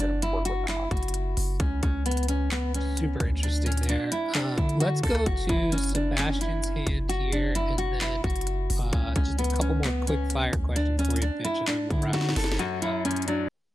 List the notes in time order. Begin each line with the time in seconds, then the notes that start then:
Already playing: F#1
0.00 D4, closed hi-hat
0.22 E4, closed hi-hat
0.45 F#4, closed hi-hat
0.68 E4, clap, closed hi-hat
0.91 F#1 F#4, kick, closed hi-hat
0.97 closed hi-hat
1.03 closed hi-hat
1.08 closed hi-hat
1.14 closed hi-hat
1.37 F#1, open hi-hat
1.60 C#2 C#4, kick, closed hi-hat
1.83 C#2 C#4, kick, closed hi-hat
2.06 B3, closed hi-hat
2.11 closed hi-hat
2.17 closed hi-hat
2.23 closed hi-hat
2.29 C#4, closed hi-hat
2.51 B3, clap, closed hi-hat
2.74 C#4, closed hi-hat
2.97 closed hi-hat
3.20 D2, kick, closed hi-hat
3.43 D4, closed hi-hat
3.66 C#4, closed hi-hat
3.72 closed hi-hat
3.77 closed hi-hat
3.83 closed hi-hat
3.89 D4, closed hi-hat
4.12 E4, closed hi-hat
4.35 D4, clap, closed hi-hat
4.58 D3 E4, kick, closed hi-hat
4.69 closed hi-hat
4.80 F#4, closed hi-hat
5.03 D2 A4, kick, closed hi-hat, open hi-hat
5.15 cross-stick, closed hi-hat
5.26 F#1 F#4, kick, closed hi-hat
5.49 F#1 E4, kick, closed hi-hat
5.72 C#4, closed hi-hat
5.78 closed hi-hat
5.84 closed hi-hat
5.89 closed hi-hat
5.95 D4, closed hi-hat
6.18 C#4, clap, closed hi-hat
6.41 E4, closed hi-hat
6.64 closed hi-hat
6.87 F#1, kick, closed hi-hat
7.09 F#4, closed hi-hat
7.32 D4, closed hi-hat
7.55 E4, closed hi-hat
7.78 F#4, closed hi-hat
8.01 E4, clap, closed hi-hat
8.24 F#1 F#4, kick, closed hi-hat
8.30 closed hi-hat
8.36 closed hi-hat
8.41 closed hi-hat
8.47 closed hi-hat
8.70 F#1, open hi-hat
8.93 C#2 C#4, kick, closed hi-hat
9.16 C#2 C#4, kick, closed hi-hat
9.39 B3, closed hi-hat
9.44 closed hi-hat
9.50 closed hi-hat
9.56 closed hi-hat
9.61 C#4, closed hi-hat
9.84 B3, clap, closed hi-hat
10.07 C#4, closed hi-hat
10.30 closed hi-hat
10.53 D2, kick, closed hi-hat
10.76 D4, closed hi-hat
10.99 C#4, closed hi-hat
11.05 closed hi-hat
11.10 closed hi-hat
11.16 closed hi-hat
11.22 D4, closed hi-hat
11.45 E4, closed hi-hat
11.67 D4, clap, closed hi-hat
11.90 D3 E4, kick, closed hi-hat
12.02 closed hi-hat
12.13 F#4, snare, closed hi-hat
12.21 snare
12.29 snare
12.36 F#1 A4, snare, closed hi-hat, open hi-hat
12.44 snare, closed hi-hat
12.52 snare
12.59 F#2 F#4, closed hi-hat
12.82 F#2 E4, closed hi-hat
13.05 F#2 C#4, closed hi-hat
13.11 closed hi-hat
13.16 closed hi-hat
13.22 closed hi-hat
13.28 F#3 D4, closed hi-hat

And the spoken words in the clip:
going to work with them on. Super interesting there. Um, let's go to Sebastian's hand here, and then uh, just a couple more quick fire questions for you, Fitch, and then we'll wrap this thing up.